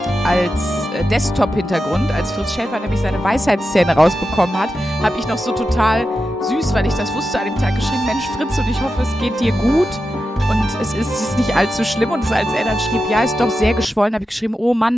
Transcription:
0.00 0.12 F3 medium
0.06 0.35 G1 loud
0.06 0.47 D5 loud
0.30 0.75 G3 medium
0.30 0.47 A#3 medium
0.30 0.48 D4 medium
0.30 0.48 G4 medium
0.46 0.55 D#5 medium
0.52 0.81 D2 loud
0.57 0.84 D#5 loud
0.76 1.06 G3 medium
0.76 0.94 A#3 medium
0.76 0.94 D4 soft
0.76 0.95 G4 medium
0.83 1.03 D5 medium
1.00 1.28 G1 loud
1.24 1.70 G3 medium
1.24 1.41 A#3 medium
1.24 1.41 D4 medium
1.24 1.41 G4 medium
1.47 1.61 D2 medium
1.71 2.15 G3 medium
1.71 1.88 A#3 soft
1.71 1.88 D4 soft
1.71 1.89 G4 soft
1.71 1.97 D#5 loud
1.93 2.22 G1 loud
1.93 2.20 D5 medium
2.16 2.63 G3 medium
2.16 2.35 A#3 medium
2.16 2.35 D4 medium
2.16 2.35 G4 medium
2.16 2.45 D#5 loud
2.40 2.55 D2 medium
2.40 2.67 D5 medium
2.64 3.10 G3 medium
2.64 2.82 A#3 soft
2.64 2.82 D4 medium
2.64 2.82 G4 medium
2.64 2.88 C5 medium
2.86 3.15 G1 loud
2.86 3.33 A#4 medium
3.11 3.55 G3 medium
3.11 3.29 A#3 medium
3.11 3.29 D4 medium
3.11 3.29 G4 medium
3.34 3.49 D2 medium
3.56 4.03 G3 medium
3.56 3.75 A#3 medium
3.56 3.76 D4 medium
3.56 3.76 G4 medium
3.56 3.81 A#5 medium
3.81 4.09 G1 loud
3.81 3.93 G5 loud
4.04 4.50 G3 medium
4.04 4.22 A#3 medium
4.04 4.22 D4 medium
4.04 4.23 G4 medium
4.04 4.55 A5 loud
4.28 4.43 D2 medium
4.51 4.82 G3 medium
4.51 4.69 A#3 medium
4.51 4.69 D4 soft
4.51 4.70 G4 soft
4.51 4.75 G5 loud
4.75 5.04 D2 loud
4.75 5.03 D5 loud
4.99 5.45 F#3 medium
4.99 5.17 A3 medium
4.99 5.17 D4 medium
4.99 5.17 F#4 medium
4.99 5.24 D#5 medium
5.22 5.37 A1 medium
5.22 5.39 D5 medium
5.41 6.06 C5 medium
5.46 5.91 F#3 medium
5.46 5.64 A3 medium
5.46 5.64 D4 soft
5.46 5.64 F#4 medium
5.68 5.97 D2 loud
5.93 6.38 F#3 medium
5.93 6.10 A3 medium
5.93 6.10 D4 medium
5.93 6.11 F#4 medium
6.16 6.30 A1 medium
6.39 6.69 F#3 medium
6.39 6.57 A3 medium
6.39 6.57 D4 medium
6.39 6.57 F#4 medium
6.63 6.91 G1 loud
6.86 7.32 G3 medium
6.86 7.04 A#3 medium
6.86 7.04 D4 medium
6.86 7.05 G4 medium
6.86 7.54 A5 loud
7.09 7.24 D2 medium
7.33 7.80 G3 medium
7.33 7.50 A#3 medium
7.33 7.51 D4 medium
7.33 7.51 G4 medium
7.56 7.85 G1 loud
7.56 7.80 G5 loud
7.81 8.26 G3 medium
7.81 7.98 A#3 medium
7.81 7.98 D4 medium
7.81 7.98 G4 medium
7.81 8.08 A5 loud
8.03 8.17 D2 medium
8.03 8.28 A#5 loud
8.28 8.56 G3 medium
8.28 8.44 A#3 medium
8.28 8.45 D4 medium
8.28 8.45 G4 medium
8.49 8.78 G1 loud
8.49 8.73 A5 loud
8.74 9.19 G3 medium
8.74 8.91 A#3 medium
8.74 8.91 D4 medium
8.74 8.91 G4 medium
8.74 8.85 G5 loud
8.86 8.96 D#5 medium
8.96 9.25 D2 medium
8.96 9.22 D5 medium
9.20 9.65 G3 medium
9.20 9.37 A#3 medium
9.20 9.37 D4 soft
9.20 9.38 G4 medium
9.20 9.32 C5 loud
9.33 9.43 C5 medium
9.43 9.71 G1 loud
9.43 10.09 D5 loud
9.67 10.12 G3 medium
9.67 9.84 A#3 medium
9.67 9.84 D4 medium
9.67 9.84 G4 medium
9.89 10.17 D2 medium
10.13 10.57 G3 medium
10.13 10.30 A#3 medium
10.13 10.30 D4 medium
10.13 10.31 G4 medium
10.36 10.64 G1 loud
10.36 10.64 A5 loud
10.58 11.04 G3 medium
10.58 10.76 A#3 medium
10.58 10.76 D4 medium
10.58 10.77 G4 medium
10.63 10.76 G5 loud
10.75 10.85 D#5 medium
10.83 11.11 D2 loud
10.83 11.07 D5 loud
11.05 11.52 G3 medium
11.05 11.23 A#3 medium
11.05 11.23 D4 medium
11.05 11.23 G4 medium
11.09 11.19 C5 medium
11.21 11.23 C5 medium
11.21 11.27 D5 medium
11.26 11.57 G1 loud
11.26 11.31 C5 medium
11.30 12.00 D5 loud
11.53 11.99 G3 medium
11.53 11.70 A#3 medium
11.53 11.70 D4 medium
11.53 11.70 G4 medium
11.75 12.04 D2 medium
12.01 12.28 G3 medium
12.01 12.17 A#3 medium
12.01 12.17 D4 medium
12.01 12.17 G4 medium
12.22 12.50 D2 loud
12.22 13.19 A5 loud
12.46 12.91 F#3 medium
12.46 12.63 A3 medium
12.46 12.63 D4 medium
12.46 12.63 F#4 medium
12.68 12.96 A1 medium
12.92 13.37 F#3 medium
12.92 13.09 A3 medium
12.92 13.09 D4 medium
12.92 13.10 F#4 medium
13.15 13.43 D2 loud
13.15 13.85 D5 loud
13.39 13.85 F#3 medium
13.39 13.55 A3 medium
13.39 13.56 D4 medium
13.39 13.56 F#4 medium
13.62 13.85 D2 loud

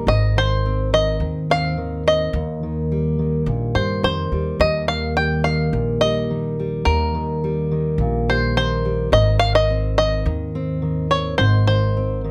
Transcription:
0.00 0.35 D#3 medium
0.07 1.16 G#1 medium
0.07 2.30 G#2 medium
0.07 0.37 D#5 medium
0.36 0.92 D#3 medium
0.36 0.89 C5 medium
0.66 1.49 C4 medium
0.93 1.20 D#3 medium
0.93 1.51 D#5 medium
1.20 2.29 D#2 medium
1.20 1.76 D#3 medium
1.50 2.06 C4 soft
1.50 2.03 F5 medium
1.77 2.62 D#3 medium
2.07 2.31 C4 medium
2.07 4.29 D#5 medium
2.33 3.42 D#2 medium
2.33 4.59 D#2 medium
2.63 3.18 D#3 medium
2.92 3.75 G3 medium
3.19 4.03 D#3 medium
3.46 3.73 A#1 medium
3.46 4.03 A#2 medium
3.75 4.00 G2 medium
3.75 4.31 G3 soft
3.75 4.03 C5 medium
4.03 4.29 F2 medium
4.03 4.87 D#3 medium
4.03 4.62 C5 medium
4.32 4.57 D#2 medium
4.32 5.17 G3 medium
4.60 5.69 D#2 medium
4.60 6.85 D#2 medium
4.60 4.88 D#5 medium
4.88 5.45 D#3 medium
4.88 5.16 F5 medium
5.17 6.01 G3 medium
5.17 5.44 G5 medium
5.44 6.29 D#3 medium
5.44 6.01 F5 medium
5.73 6.82 A#1 medium
5.73 6.30 A#2 medium
6.01 6.58 G3 medium
6.01 6.89 D#5 medium
6.30 7.13 D#3 medium
6.59 7.43 G3 medium
6.85 7.95 D#2 medium
6.85 9.12 D#2 medium
6.85 7.95 A#4 medium
7.15 7.70 D#3 soft
7.44 8.28 G3 medium
7.71 8.55 D#3 medium
7.98 9.08 A#1 medium
7.98 8.57 A#2 medium
8.29 8.84 G3 medium
8.29 8.55 C5 medium
8.56 9.40 D#3 medium
8.56 9.09 C5 medium
8.85 9.13 G3 medium
9.12 10.22 G#1 medium
9.12 11.36 G#2 medium
9.12 9.39 D#5 medium
9.39 9.96 D#3 medium
9.39 9.53 F5 loud
9.55 9.97 D#5 medium
9.70 10.54 C4 medium
9.98 10.25 D#3 medium
9.98 11.07 D#5 medium
10.26 11.35 D#2 medium
10.26 10.81 D#3 medium
10.55 11.10 C4 medium
10.82 11.66 D#3 medium
11.11 11.36 C4 medium
11.11 11.37 C#5 medium
11.38 12.31 G#1 medium
11.38 12.31 G#2 medium
11.38 11.66 C5 medium
11.67 12.23 D#3 soft
11.67 12.20 C5 medium
11.97 12.31 C4 medium
12.24 12.31 D#3 medium

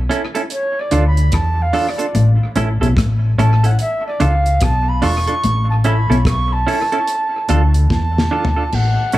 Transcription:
0.09 0.21 C#4 loud
0.09 0.22 E4 loud
0.09 0.22 A4 loud
0.09 closed hi-hat medium
0.35 0.41 C#4 soft
0.35 0.41 E4 medium
0.35 0.41 A4 medium
0.35 closed hi-hat medium
0.50 0.81 C#5 medium
0.50 closed hi-hat medium
0.80 1.07 D5 medium
0.91 1.30 D2 medium
0.91 1.17 D3 medium
0.91 1.03 D4 medium
0.91 1.04 F4 medium
0.91 1.04 A4 loud
0.91 closed hi-hat medium
1.07 1.36 B5 loud
1.17 closed hi-hat medium
1.32 1.71 E2 loud
1.32 1.58 E3 medium
1.32 1.64 A5 loud
1.32 kick loud
1.32 cross-stick loud
1.32 closed hi-hat loud
1.62 1.91 F5 medium
1.73 1.85 D4 medium
1.73 1.86 F4 medium
1.73 1.86 A4 loud
1.73 open hi-hat medium
1.90 2.30 D5 medium
1.98 2.05 D4 medium
1.98 2.05 F4 medium
1.98 2.05 A4 medium
1.98 closed hi-hat medium
2.15 2.38 A1 loud
2.15 2.30 A2 medium
2.15 closed hi-hat medium
2.56 2.79 A1 loud
2.56 2.72 A2 medium
2.56 2.68 C#4 medium
2.56 2.68 E4 medium
2.56 2.68 A4 medium
2.56 closed hi-hat medium
2.81 2.96 B1 loud
2.81 2.91 B2 medium
2.81 2.88 C#4 medium
2.81 2.87 E4 medium
2.81 2.87 A4 medium
2.81 closed hi-hat medium
2.97 3.35 A1 medium
2.97 3.22 A2 medium
2.97 kick loud
2.97 cross-stick loud
2.97 closed hi-hat medium
3.38 3.76 A1 medium
3.38 3.63 A2 medium
3.38 3.50 C#4 medium
3.38 3.50 E4 medium
3.38 3.51 A4 loud
3.38 3.67 A5 medium
3.38 closed hi-hat medium
3.64 3.70 C#4 medium
3.64 3.70 E4 medium
3.64 3.69 A4 medium
3.64 3.80 F#5 medium
3.64 closed hi-hat medium
3.79 4.04 E5 loud
3.79 closed hi-hat medium
4.07 4.23 D5 medium
4.20 4.58 C#2 medium
4.20 4.45 C#3 loud
4.20 4.32 D4 medium
4.20 4.32 F4 medium
4.20 4.33 A4 medium
4.20 4.65 F5 loud
4.20 closed hi-hat loud
4.46 closed hi-hat medium
4.61 5.00 B1 loud
4.61 4.86 B2 medium
4.61 4.90 A5 loud
4.61 kick loud
4.61 cross-stick loud
4.61 closed hi-hat loud
4.89 5.05 B5 loud
5.02 5.26 E1 medium
5.02 5.18 E2 medium
5.02 5.14 D4 medium
5.02 5.14 F4 medium
5.02 5.15 A4 medium
5.02 5.69 C#6 loud
5.02 open hi-hat medium
5.27 5.34 D4 medium
5.27 5.34 F4 medium
5.27 5.33 A4 medium
5.27 closed hi-hat medium
5.44 6.06 A1 loud
5.44 5.69 A2 medium
5.44 closed hi-hat medium
5.70 5.76 A5 medium
5.84 5.96 C#4 medium
5.84 5.97 E4 medium
5.84 5.97 A4 medium
5.84 6.24 B5 medium
5.84 closed hi-hat medium
6.10 6.63 B1 medium
6.10 6.35 B2 medium
6.10 6.16 C#4 medium
6.10 6.16 E4 medium
6.10 6.16 A4 medium
6.10 closed hi-hat medium
6.25 6.54 C#6 loud
6.25 kick loud
6.25 cross-stick loud
6.25 closed hi-hat medium
6.53 7.75 A5 loud
6.67 6.79 C#4 medium
6.67 6.79 E4 loud
6.67 6.79 A4 medium
6.67 open hi-hat medium
6.92 6.98 C#4 medium
6.92 6.98 E4 medium
6.92 6.98 A4 medium
6.92 closed hi-hat medium
7.08 closed hi-hat medium
7.49 7.87 D2 loud
7.49 7.74 D3 medium
7.49 7.61 D4 medium
7.49 7.61 F4 medium
7.49 7.61 A4 medium
7.49 closed hi-hat medium
7.74 closed hi-hat medium
7.90 8.28 E2 loud
7.90 8.15 E3 medium
7.90 8.76 A5 loud
7.90 kick loud
7.90 snare medium
8.18 snare medium
8.31 8.43 D4 medium
8.31 8.43 F4 medium
8.31 8.44 A4 loud
8.45 floor tom loud
8.56 8.63 D4 medium
8.56 8.63 F4 medium
8.56 8.62 A4 medium
8.72 8.96 A1 loud
8.72 9.17 F#5 loud
8.72 crash medium
9.12 9.17 A1 medium
9.12 9.17 C#4 medium
9.12 9.17 E4 medium
9.12 9.17 A4 medium
9.12 closed hi-hat medium

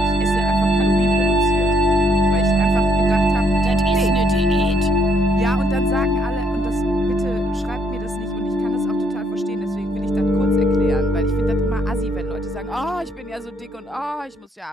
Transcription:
0.00 9.38 G1 medium
0.00 9.41 G3 medium
0.00 9.41 D4 medium
0.00 9.42 F4 medium
0.00 9.41 E5 medium
0.00 9.43 A5 medium
9.42 11.84 G1 medium
9.42 12.43 G3 medium
9.55 12.55 D4 medium
9.67 12.68 A4 medium
9.81 12.81 A#4 medium

